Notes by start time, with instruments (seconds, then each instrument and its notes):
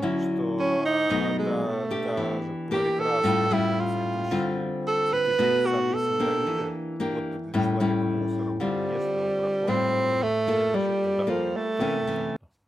Already playing: tenor saxophone C#4
0.02 nylon-string guitar D3 F#3 C#4 E4
0.59 tenor saxophone C#4
0.86 tenor saxophone D#4
1.10 nylon-string guitar B2 F#3 A3 D#4
1.39 tenor saxophone G#3
1.67 tenor saxophone A3
1.91 nylon-string guitar D4 G4
2.17 nylon-string guitar E3
2.71 nylon-string guitar A#3 D4 G4, tenor saxophone G4
3.00 tenor saxophone A4
3.24 nylon-string guitar A2 G3 C#4 F4
3.51 nylon-string guitar G3 C#4 F4, tenor saxophone E4
3.80 tenor saxophone F4
4.31 nylon-string guitar D3 G3 C4 F4
4.87 tenor saxophone A4
5.13 tenor saxophone B4
5.39 nylon-string guitar B2 A3 D#4 F#4
5.66 tenor saxophone F#4
5.94 tenor saxophone A4
6.20 nylon-string guitar A#3 D4 G4
6.47 nylon-string guitar E3
7.00 nylon-string guitar A#3 D4 G4
7.54 nylon-string guitar A2 G3 C#4 E4
7.80 nylon-string guitar G3 C#4 E4
8.60 nylon-string guitar D3 G3 C4 F4, tenor saxophone G3
9.67 nylon-string guitar A2 G3 C4 F4, tenor saxophone C4
10.23 tenor saxophone A3
10.47 nylon-string guitar A#3 F4 A4
10.74 nylon-string guitar G3, tenor saxophone G3
11.27 tenor saxophone F3, nylon-string guitar A#3 F4 A4
11.57 tenor saxophone A3
11.80 nylon-string guitar C3 E3 A#3 C#4
12.07 nylon-string guitar E3 C#4